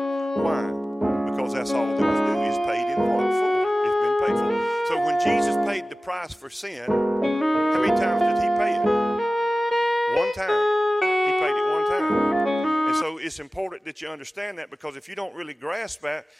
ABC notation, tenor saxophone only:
X:1
M:4/4
L:1/16
Q:"Swing 16ths" 1/4=92
K:G#dor
V:1 name="Tenor saxophone"
C4 z6 C2 D2 E2- | E3 F3 G4- G A3 E2- | E4 z8 C D3 | E2 E4 G2 A3 A3 B2 |
G3 F3 G3 D2 E C D3 |]